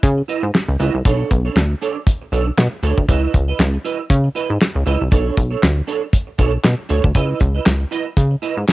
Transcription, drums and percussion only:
0.03 kick loud
0.03 closed hi-hat medium
0.29 closed hi-hat medium
0.54 snare loud
0.54 clap medium
0.54 closed hi-hat medium
0.80 closed hi-hat medium
1.05 kick loud
1.05 closed hi-hat loud
1.31 kick medium
1.31 closed hi-hat medium
1.56 snare loud
1.56 clap medium
1.56 closed hi-hat medium
1.82 closed hi-hat medium
2.07 kick loud
2.07 closed hi-hat medium
2.33 closed hi-hat medium
2.58 snare loud
2.58 clap medium
2.58 closed hi-hat medium
2.83 closed hi-hat medium
2.98 kick medium
3.09 kick medium
3.09 closed hi-hat medium
3.34 kick medium
3.34 closed hi-hat medium
3.60 snare loud
3.60 clap medium
3.60 closed hi-hat medium
3.85 closed hi-hat medium
4.10 kick loud
4.10 closed hi-hat loud
4.36 closed hi-hat medium
4.61 snare loud
4.61 clap medium
4.61 closed hi-hat medium
4.87 closed hi-hat medium
5.12 kick medium
5.12 closed hi-hat medium
5.37 kick medium
5.37 closed hi-hat medium
5.63 snare loud
5.63 clap medium
5.63 closed hi-hat medium
5.88 closed hi-hat medium
6.13 kick loud
6.13 closed hi-hat medium
6.39 kick medium
6.39 closed hi-hat medium
6.64 snare loud
6.64 clap medium
6.64 closed hi-hat medium
6.89 closed hi-hat medium
7.04 kick medium
7.15 kick medium
7.15 closed hi-hat medium
7.40 kick medium
7.40 closed hi-hat medium
7.66 snare loud
7.66 clap medium
7.66 closed hi-hat medium
7.92 closed hi-hat medium
8.17 kick loud
8.17 closed hi-hat medium
8.43 closed hi-hat medium
8.68 snare loud
8.68 clap medium
8.68 closed hi-hat medium

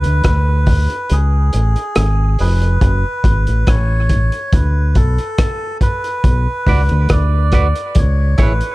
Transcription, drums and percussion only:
0.04 closed hi-hat medium
0.24 kick medium
0.24 cross-stick loud
0.24 closed hi-hat medium
0.66 kick medium
0.66 open hi-hat medium
0.90 closed hi-hat soft
1.09 closed hi-hat medium
1.53 closed hi-hat medium
1.76 closed hi-hat soft
1.95 cross-stick loud
1.95 closed hi-hat medium
2.39 open hi-hat medium
2.62 closed hi-hat soft
2.81 kick loud
2.81 closed hi-hat medium
3.24 kick medium
3.24 closed hi-hat medium
3.47 closed hi-hat medium
3.67 kick loud
3.67 cross-stick loud
3.67 closed hi-hat medium
4.09 kick medium
4.09 closed hi-hat medium
4.32 closed hi-hat soft
4.52 kick loud
4.52 closed hi-hat medium
4.95 kick medium
4.95 closed hi-hat medium
5.18 closed hi-hat soft
5.38 kick loud
5.38 cross-stick loud
5.38 closed hi-hat loud
5.81 kick medium
5.81 closed hi-hat medium
6.04 closed hi-hat soft
6.24 kick loud
6.24 closed hi-hat medium
6.67 kick medium
6.67 open hi-hat medium
6.89 closed hi-hat medium
7.09 kick loud
7.09 cross-stick loud
7.09 closed hi-hat medium
7.52 kick medium
7.52 cross-stick medium
7.52 closed hi-hat medium
7.75 closed hi-hat medium
7.95 kick loud
7.95 closed hi-hat medium
8.38 kick medium
8.38 closed hi-hat medium
8.61 closed hi-hat medium

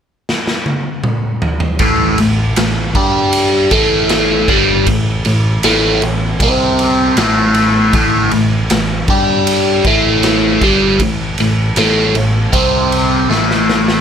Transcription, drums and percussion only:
0.29 snare medium
0.47 snare medium
0.66 high tom medium
1.04 mid tom medium
1.42 floor tom medium
1.60 floor tom loud
1.79 kick loud
1.79 ride medium
2.18 ride medium
2.56 snare loud
2.56 ride medium
2.95 kick loud
2.95 ride medium
3.33 ride loud
3.71 kick medium
3.71 ride medium
4.09 snare loud
4.09 ride medium
4.48 kick loud
4.48 ride medium
4.87 kick medium
4.87 ride loud
5.25 ride medium
5.63 snare loud
5.63 ride medium
6.02 ride medium
6.40 kick loud
6.40 ride loud
6.79 ride medium
7.17 snare loud
7.17 ride medium
7.54 ride medium
7.93 kick loud
7.93 ride medium
8.31 ride medium
8.70 snare loud
8.70 ride medium
9.08 kick loud
9.08 ride medium
9.47 ride loud
9.84 kick loud
9.84 ride medium
10.23 snare medium
10.23 ride medium
10.61 kick medium
10.61 ride medium
11.00 kick loud
11.00 ride loud
11.38 ride medium
11.76 snare loud
11.76 ride medium
12.15 ride medium
12.53 kick loud
12.53 ride loud
12.92 ride medium
13.31 snare medium
13.51 snare medium
13.69 snare medium
13.88 snare medium

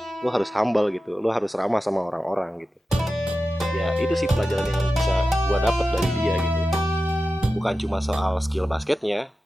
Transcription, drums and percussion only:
2.92 riq medium
2.92 darbuka dum medium
3.27 riq medium
3.61 riq soft
3.61 darbuka tek medium
3.96 riq soft
4.30 riq medium
4.30 darbuka dum medium
4.99 riq soft
4.99 darbuka tek medium
5.35 darbuka ka soft
6.02 riq medium
6.02 darbuka dum medium
6.38 riq soft
6.38 darbuka tek medium
6.74 riq medium
6.74 darbuka tek medium
7.09 riq soft
7.43 riq medium
7.43 darbuka dum medium
8.13 riq soft
8.13 darbuka tek medium
8.48 darbuka ka soft
8.82 darbuka ka soft

